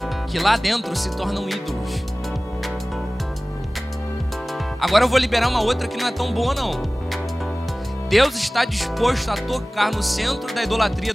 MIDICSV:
0, 0, Header, 1, 5, 480
1, 0, Start_track
1, 0, Tempo, 560748
1, 819, Time_signature, 4, 2, 24, 8
1, 9502, End_track
2, 0, Start_track
2, 0, Title_t, "Tine electric piano"
2, 0, Program_c, 0, 4
2, 99, Note_on_c, 0, 60, 96
2, 99, Note_on_c, 0, 64, 85
2, 99, Note_on_c, 0, 67, 87
2, 99, Note_on_c, 0, 71, 104
2, 205, Note_off_c, 0, 60, 0
2, 205, Note_off_c, 0, 64, 0
2, 206, Note_off_c, 0, 67, 0
2, 206, Note_off_c, 0, 71, 0
2, 339, Note_on_c, 0, 60, 78
2, 339, Note_on_c, 0, 64, 72
2, 340, Note_on_c, 0, 67, 73
2, 340, Note_on_c, 0, 71, 85
2, 445, Note_off_c, 0, 60, 0
2, 446, Note_off_c, 0, 64, 0
2, 446, Note_off_c, 0, 67, 0
2, 446, Note_off_c, 0, 71, 0
2, 718, Note_on_c, 0, 60, 83
2, 718, Note_on_c, 0, 64, 75
2, 718, Note_on_c, 0, 67, 77
2, 718, Note_on_c, 0, 71, 90
2, 795, Note_off_c, 0, 60, 0
2, 795, Note_off_c, 0, 64, 0
2, 795, Note_off_c, 0, 67, 0
2, 795, Note_off_c, 0, 71, 0
2, 820, Note_on_c, 0, 62, 95
2, 820, Note_on_c, 0, 66, 88
2, 820, Note_on_c, 0, 69, 89
2, 820, Note_on_c, 0, 71, 104
2, 1885, Note_off_c, 0, 62, 0
2, 1885, Note_off_c, 0, 66, 0
2, 1885, Note_off_c, 0, 69, 0
2, 1885, Note_off_c, 0, 71, 0
2, 1917, Note_on_c, 0, 71, 86
2, 1918, Note_on_c, 0, 62, 77
2, 1918, Note_on_c, 0, 66, 73
2, 1918, Note_on_c, 0, 69, 73
2, 2234, Note_off_c, 0, 71, 0
2, 2235, Note_off_c, 0, 62, 0
2, 2235, Note_off_c, 0, 66, 0
2, 2235, Note_off_c, 0, 69, 0
2, 2259, Note_on_c, 0, 69, 73
2, 2259, Note_on_c, 0, 71, 91
2, 2260, Note_on_c, 0, 62, 82
2, 2260, Note_on_c, 0, 66, 72
2, 2365, Note_off_c, 0, 69, 0
2, 2365, Note_off_c, 0, 71, 0
2, 2366, Note_off_c, 0, 62, 0
2, 2366, Note_off_c, 0, 66, 0
2, 2498, Note_on_c, 0, 62, 84
2, 2498, Note_on_c, 0, 69, 75
2, 2498, Note_on_c, 0, 71, 93
2, 2499, Note_on_c, 0, 66, 75
2, 2605, Note_off_c, 0, 62, 0
2, 2605, Note_off_c, 0, 66, 0
2, 2605, Note_off_c, 0, 69, 0
2, 2605, Note_off_c, 0, 71, 0
2, 2738, Note_on_c, 0, 69, 81
2, 2738, Note_on_c, 0, 72, 100
2, 2739, Note_on_c, 0, 64, 89
2, 2739, Note_on_c, 0, 67, 83
2, 2845, Note_off_c, 0, 64, 0
2, 2845, Note_off_c, 0, 67, 0
2, 2845, Note_off_c, 0, 69, 0
2, 2845, Note_off_c, 0, 72, 0
2, 3698, Note_on_c, 0, 64, 94
2, 3698, Note_on_c, 0, 69, 88
2, 3698, Note_on_c, 0, 72, 105
2, 3699, Note_on_c, 0, 67, 86
2, 3817, Note_off_c, 0, 64, 0
2, 3817, Note_off_c, 0, 67, 0
2, 3817, Note_off_c, 0, 69, 0
2, 3817, Note_off_c, 0, 72, 0
2, 3839, Note_on_c, 0, 64, 74
2, 3839, Note_on_c, 0, 67, 72
2, 3839, Note_on_c, 0, 69, 69
2, 3839, Note_on_c, 0, 72, 85
2, 3924, Note_off_c, 0, 64, 0
2, 3924, Note_off_c, 0, 69, 0
2, 3924, Note_off_c, 0, 72, 0
2, 3925, Note_off_c, 0, 67, 0
2, 3937, Note_on_c, 0, 64, 93
2, 3937, Note_on_c, 0, 69, 86
2, 3937, Note_on_c, 0, 72, 104
2, 3938, Note_on_c, 0, 67, 89
2, 4044, Note_off_c, 0, 64, 0
2, 4044, Note_off_c, 0, 72, 0
2, 4045, Note_off_c, 0, 67, 0
2, 4045, Note_off_c, 0, 69, 0
2, 4178, Note_on_c, 0, 64, 76
2, 4178, Note_on_c, 0, 67, 68
2, 4178, Note_on_c, 0, 69, 70
2, 4179, Note_on_c, 0, 72, 86
2, 4285, Note_off_c, 0, 64, 0
2, 4285, Note_off_c, 0, 67, 0
2, 4285, Note_off_c, 0, 69, 0
2, 4285, Note_off_c, 0, 72, 0
2, 4557, Note_on_c, 0, 64, 83
2, 4557, Note_on_c, 0, 67, 74
2, 4557, Note_on_c, 0, 72, 88
2, 4558, Note_on_c, 0, 69, 73
2, 4635, Note_off_c, 0, 64, 0
2, 4635, Note_off_c, 0, 67, 0
2, 4635, Note_off_c, 0, 69, 0
2, 4635, Note_off_c, 0, 72, 0
2, 4659, Note_on_c, 0, 62, 96
2, 4659, Note_on_c, 0, 66, 87
2, 4659, Note_on_c, 0, 67, 86
2, 4660, Note_on_c, 0, 71, 103
2, 5725, Note_off_c, 0, 62, 0
2, 5725, Note_off_c, 0, 66, 0
2, 5725, Note_off_c, 0, 67, 0
2, 5725, Note_off_c, 0, 71, 0
2, 5756, Note_on_c, 0, 62, 79
2, 5756, Note_on_c, 0, 66, 73
2, 5757, Note_on_c, 0, 67, 72
2, 5757, Note_on_c, 0, 71, 84
2, 6074, Note_off_c, 0, 62, 0
2, 6074, Note_off_c, 0, 66, 0
2, 6074, Note_off_c, 0, 67, 0
2, 6074, Note_off_c, 0, 71, 0
2, 6096, Note_on_c, 0, 62, 79
2, 6097, Note_on_c, 0, 66, 74
2, 6097, Note_on_c, 0, 67, 74
2, 6097, Note_on_c, 0, 71, 90
2, 6204, Note_off_c, 0, 62, 0
2, 6204, Note_off_c, 0, 66, 0
2, 6204, Note_off_c, 0, 67, 0
2, 6204, Note_off_c, 0, 71, 0
2, 6338, Note_on_c, 0, 62, 87
2, 6338, Note_on_c, 0, 66, 77
2, 6338, Note_on_c, 0, 71, 93
2, 6339, Note_on_c, 0, 67, 76
2, 6445, Note_off_c, 0, 62, 0
2, 6445, Note_off_c, 0, 66, 0
2, 6445, Note_off_c, 0, 67, 0
2, 6445, Note_off_c, 0, 71, 0
2, 6578, Note_on_c, 0, 67, 87
2, 6579, Note_on_c, 0, 60, 95
2, 6579, Note_on_c, 0, 64, 85
2, 6579, Note_on_c, 0, 71, 102
2, 6685, Note_off_c, 0, 60, 0
2, 6685, Note_off_c, 0, 64, 0
2, 6685, Note_off_c, 0, 67, 0
2, 6685, Note_off_c, 0, 71, 0
2, 7537, Note_on_c, 0, 60, 98
2, 7537, Note_on_c, 0, 67, 90
2, 7537, Note_on_c, 0, 71, 106
2, 7538, Note_on_c, 0, 64, 90
2, 7656, Note_off_c, 0, 60, 0
2, 7656, Note_off_c, 0, 64, 0
2, 7656, Note_off_c, 0, 67, 0
2, 7656, Note_off_c, 0, 71, 0
2, 7676, Note_on_c, 0, 60, 77
2, 7676, Note_on_c, 0, 64, 71
2, 7676, Note_on_c, 0, 67, 71
2, 7676, Note_on_c, 0, 71, 86
2, 7763, Note_off_c, 0, 60, 0
2, 7763, Note_off_c, 0, 64, 0
2, 7763, Note_off_c, 0, 67, 0
2, 7763, Note_off_c, 0, 71, 0
2, 7778, Note_on_c, 0, 60, 98
2, 7778, Note_on_c, 0, 64, 88
2, 7778, Note_on_c, 0, 67, 86
2, 7778, Note_on_c, 0, 71, 105
2, 7885, Note_off_c, 0, 60, 0
2, 7885, Note_off_c, 0, 64, 0
2, 7885, Note_off_c, 0, 67, 0
2, 7885, Note_off_c, 0, 71, 0
2, 8017, Note_on_c, 0, 64, 72
2, 8017, Note_on_c, 0, 67, 71
2, 8018, Note_on_c, 0, 60, 80
2, 8018, Note_on_c, 0, 71, 89
2, 8124, Note_off_c, 0, 64, 0
2, 8124, Note_off_c, 0, 67, 0
2, 8125, Note_off_c, 0, 60, 0
2, 8125, Note_off_c, 0, 71, 0
2, 8398, Note_on_c, 0, 60, 83
2, 8398, Note_on_c, 0, 64, 76
2, 8398, Note_on_c, 0, 67, 74
2, 8399, Note_on_c, 0, 71, 91
2, 8475, Note_off_c, 0, 60, 0
2, 8475, Note_off_c, 0, 64, 0
2, 8475, Note_off_c, 0, 67, 0
2, 8476, Note_off_c, 0, 71, 0
2, 8499, Note_on_c, 0, 62, 93
2, 8500, Note_on_c, 0, 66, 89
2, 8500, Note_on_c, 0, 69, 90
2, 8500, Note_on_c, 0, 71, 107
2, 9502, Note_off_c, 0, 62, 0
2, 9502, Note_off_c, 0, 66, 0
2, 9502, Note_off_c, 0, 69, 0
2, 9502, Note_off_c, 0, 71, 0
2, 9502, End_track
3, 0, Start_track
3, 0, Title_t, "String section"
3, 0, Program_c, 1, 48
3, 0, Note_on_c, 1, 52, 78
3, 0, Note_on_c, 1, 55, 82
3, 0, Note_on_c, 1, 57, 68
3, 0, Note_on_c, 1, 60, 70
3, 784, Note_off_c, 1, 55, 0
3, 801, Note_off_c, 1, 52, 0
3, 801, Note_off_c, 1, 60, 0
3, 821, Note_on_c, 1, 50, 79
3, 821, Note_on_c, 1, 59, 70
3, 821, Note_on_c, 1, 66, 84
3, 2721, Note_off_c, 1, 59, 0
3, 2721, Note_off_c, 1, 66, 0
3, 2739, Note_on_c, 1, 67, 88
3, 2740, Note_on_c, 1, 60, 70
3, 4625, Note_off_c, 1, 57, 0
3, 4640, Note_off_c, 1, 60, 0
3, 4640, Note_off_c, 1, 67, 0
3, 4653, Note_on_c, 1, 59, 68
3, 4655, Note_on_c, 1, 55, 70
3, 4656, Note_on_c, 1, 64, 88
3, 6546, Note_off_c, 1, 50, 0
3, 6557, Note_off_c, 1, 59, 0
3, 6578, Note_on_c, 1, 48, 75
3, 6578, Note_on_c, 1, 57, 71
3, 8463, Note_off_c, 1, 55, 0
3, 8463, Note_off_c, 1, 64, 0
3, 8479, Note_off_c, 1, 48, 0
3, 8501, Note_on_c, 1, 59, 73
3, 8501, Note_on_c, 1, 66, 84
3, 8502, Note_on_c, 1, 50, 75
3, 9502, Note_off_c, 1, 50, 0
3, 9502, Note_off_c, 1, 57, 0
3, 9502, Note_off_c, 1, 59, 0
3, 9502, Note_off_c, 1, 66, 0
3, 9502, End_track
4, 0, Start_track
4, 0, Title_t, "Analog synth bass"
4, 0, Program_c, 2, 38
4, 0, Note_on_c, 2, 33, 94
4, 216, Note_off_c, 2, 33, 0
4, 239, Note_on_c, 2, 33, 96
4, 563, Note_off_c, 2, 33, 0
4, 819, Note_on_c, 2, 35, 96
4, 1043, Note_off_c, 2, 35, 0
4, 1060, Note_on_c, 2, 35, 95
4, 1176, Note_off_c, 2, 35, 0
4, 1440, Note_on_c, 2, 35, 97
4, 1764, Note_off_c, 2, 35, 0
4, 1779, Note_on_c, 2, 35, 96
4, 2136, Note_off_c, 2, 35, 0
4, 2161, Note_on_c, 2, 35, 96
4, 2484, Note_off_c, 2, 35, 0
4, 2500, Note_on_c, 2, 35, 91
4, 2723, Note_off_c, 2, 35, 0
4, 2739, Note_on_c, 2, 31, 95
4, 3203, Note_off_c, 2, 31, 0
4, 3219, Note_on_c, 2, 38, 96
4, 3576, Note_off_c, 2, 38, 0
4, 3598, Note_on_c, 2, 38, 94
4, 3683, Note_off_c, 2, 38, 0
4, 4180, Note_on_c, 2, 38, 94
4, 4643, Note_off_c, 2, 38, 0
4, 4658, Note_on_c, 2, 28, 94
4, 4882, Note_off_c, 2, 28, 0
4, 4900, Note_on_c, 2, 40, 97
4, 5016, Note_off_c, 2, 40, 0
4, 5278, Note_on_c, 2, 40, 99
4, 5603, Note_off_c, 2, 40, 0
4, 5619, Note_on_c, 2, 28, 91
4, 5976, Note_off_c, 2, 28, 0
4, 5998, Note_on_c, 2, 40, 97
4, 6323, Note_off_c, 2, 40, 0
4, 6338, Note_on_c, 2, 40, 93
4, 6563, Note_off_c, 2, 40, 0
4, 6579, Note_on_c, 2, 36, 93
4, 7043, Note_off_c, 2, 36, 0
4, 7540, Note_on_c, 2, 33, 94
4, 7897, Note_off_c, 2, 33, 0
4, 7919, Note_on_c, 2, 33, 99
4, 8243, Note_off_c, 2, 33, 0
4, 8499, Note_on_c, 2, 35, 97
4, 8723, Note_off_c, 2, 35, 0
4, 8739, Note_on_c, 2, 35, 95
4, 8856, Note_off_c, 2, 35, 0
4, 9119, Note_on_c, 2, 35, 96
4, 9443, Note_off_c, 2, 35, 0
4, 9459, Note_on_c, 2, 35, 92
4, 9502, Note_off_c, 2, 35, 0
4, 9502, End_track
5, 0, Start_track
5, 0, Title_t, "Drums"
5, 99, Note_on_c, 9, 36, 107
5, 185, Note_off_c, 9, 36, 0
5, 340, Note_on_c, 9, 39, 121
5, 340, Note_on_c, 9, 42, 83
5, 426, Note_off_c, 9, 39, 0
5, 426, Note_off_c, 9, 42, 0
5, 479, Note_on_c, 9, 42, 56
5, 564, Note_off_c, 9, 42, 0
5, 818, Note_on_c, 9, 42, 76
5, 819, Note_on_c, 9, 36, 119
5, 904, Note_off_c, 9, 42, 0
5, 905, Note_off_c, 9, 36, 0
5, 959, Note_on_c, 9, 42, 54
5, 1044, Note_off_c, 9, 42, 0
5, 1299, Note_on_c, 9, 39, 115
5, 1299, Note_on_c, 9, 42, 79
5, 1385, Note_off_c, 9, 39, 0
5, 1385, Note_off_c, 9, 42, 0
5, 1438, Note_on_c, 9, 42, 53
5, 1524, Note_off_c, 9, 42, 0
5, 1678, Note_on_c, 9, 36, 107
5, 1763, Note_off_c, 9, 36, 0
5, 1779, Note_on_c, 9, 42, 81
5, 1865, Note_off_c, 9, 42, 0
5, 1920, Note_on_c, 9, 42, 53
5, 2005, Note_off_c, 9, 42, 0
5, 2018, Note_on_c, 9, 36, 111
5, 2104, Note_off_c, 9, 36, 0
5, 2259, Note_on_c, 9, 39, 122
5, 2259, Note_on_c, 9, 42, 82
5, 2345, Note_off_c, 9, 39, 0
5, 2345, Note_off_c, 9, 42, 0
5, 2398, Note_on_c, 9, 42, 53
5, 2483, Note_off_c, 9, 42, 0
5, 2738, Note_on_c, 9, 36, 117
5, 2739, Note_on_c, 9, 42, 74
5, 2824, Note_off_c, 9, 36, 0
5, 2825, Note_off_c, 9, 42, 0
5, 2879, Note_on_c, 9, 42, 51
5, 2964, Note_off_c, 9, 42, 0
5, 3117, Note_on_c, 9, 36, 59
5, 3203, Note_off_c, 9, 36, 0
5, 3221, Note_on_c, 9, 39, 119
5, 3221, Note_on_c, 9, 42, 74
5, 3306, Note_off_c, 9, 39, 0
5, 3306, Note_off_c, 9, 42, 0
5, 3360, Note_on_c, 9, 42, 50
5, 3446, Note_off_c, 9, 42, 0
5, 3597, Note_on_c, 9, 36, 109
5, 3683, Note_off_c, 9, 36, 0
5, 3700, Note_on_c, 9, 42, 79
5, 3785, Note_off_c, 9, 42, 0
5, 3839, Note_on_c, 9, 42, 52
5, 3925, Note_off_c, 9, 42, 0
5, 3938, Note_on_c, 9, 36, 109
5, 4024, Note_off_c, 9, 36, 0
5, 4180, Note_on_c, 9, 39, 119
5, 4180, Note_on_c, 9, 42, 79
5, 4266, Note_off_c, 9, 39, 0
5, 4266, Note_off_c, 9, 42, 0
5, 4318, Note_on_c, 9, 42, 54
5, 4404, Note_off_c, 9, 42, 0
5, 4418, Note_on_c, 9, 36, 60
5, 4503, Note_off_c, 9, 36, 0
5, 4658, Note_on_c, 9, 36, 113
5, 4659, Note_on_c, 9, 42, 74
5, 4743, Note_off_c, 9, 36, 0
5, 4744, Note_off_c, 9, 42, 0
5, 4797, Note_on_c, 9, 42, 50
5, 4883, Note_off_c, 9, 42, 0
5, 5138, Note_on_c, 9, 39, 114
5, 5138, Note_on_c, 9, 42, 73
5, 5224, Note_off_c, 9, 39, 0
5, 5224, Note_off_c, 9, 42, 0
5, 5277, Note_on_c, 9, 42, 49
5, 5362, Note_off_c, 9, 42, 0
5, 5517, Note_on_c, 9, 36, 104
5, 5602, Note_off_c, 9, 36, 0
5, 5619, Note_on_c, 9, 42, 74
5, 5704, Note_off_c, 9, 42, 0
5, 5759, Note_on_c, 9, 42, 48
5, 5844, Note_off_c, 9, 42, 0
5, 5858, Note_on_c, 9, 36, 106
5, 5943, Note_off_c, 9, 36, 0
5, 6099, Note_on_c, 9, 39, 117
5, 6099, Note_on_c, 9, 42, 76
5, 6184, Note_off_c, 9, 39, 0
5, 6184, Note_off_c, 9, 42, 0
5, 6238, Note_on_c, 9, 42, 50
5, 6324, Note_off_c, 9, 42, 0
5, 6578, Note_on_c, 9, 36, 112
5, 6578, Note_on_c, 9, 42, 74
5, 6664, Note_off_c, 9, 36, 0
5, 6664, Note_off_c, 9, 42, 0
5, 6718, Note_on_c, 9, 42, 48
5, 6803, Note_off_c, 9, 42, 0
5, 6957, Note_on_c, 9, 36, 57
5, 7043, Note_off_c, 9, 36, 0
5, 7058, Note_on_c, 9, 39, 107
5, 7058, Note_on_c, 9, 42, 73
5, 7144, Note_off_c, 9, 39, 0
5, 7144, Note_off_c, 9, 42, 0
5, 7197, Note_on_c, 9, 42, 48
5, 7283, Note_off_c, 9, 42, 0
5, 7437, Note_on_c, 9, 36, 98
5, 7523, Note_off_c, 9, 36, 0
5, 7538, Note_on_c, 9, 42, 76
5, 7624, Note_off_c, 9, 42, 0
5, 7678, Note_on_c, 9, 42, 48
5, 7763, Note_off_c, 9, 42, 0
5, 7778, Note_on_c, 9, 36, 102
5, 7864, Note_off_c, 9, 36, 0
5, 8020, Note_on_c, 9, 39, 114
5, 8020, Note_on_c, 9, 42, 73
5, 8106, Note_off_c, 9, 39, 0
5, 8106, Note_off_c, 9, 42, 0
5, 8159, Note_on_c, 9, 42, 52
5, 8245, Note_off_c, 9, 42, 0
5, 8499, Note_on_c, 9, 36, 110
5, 8499, Note_on_c, 9, 42, 76
5, 8584, Note_off_c, 9, 36, 0
5, 8584, Note_off_c, 9, 42, 0
5, 8637, Note_on_c, 9, 42, 51
5, 8723, Note_off_c, 9, 42, 0
5, 8979, Note_on_c, 9, 39, 107
5, 8979, Note_on_c, 9, 42, 74
5, 9065, Note_off_c, 9, 39, 0
5, 9065, Note_off_c, 9, 42, 0
5, 9118, Note_on_c, 9, 42, 50
5, 9204, Note_off_c, 9, 42, 0
5, 9357, Note_on_c, 9, 36, 100
5, 9443, Note_off_c, 9, 36, 0
5, 9460, Note_on_c, 9, 42, 76
5, 9502, Note_off_c, 9, 42, 0
5, 9502, End_track
0, 0, End_of_file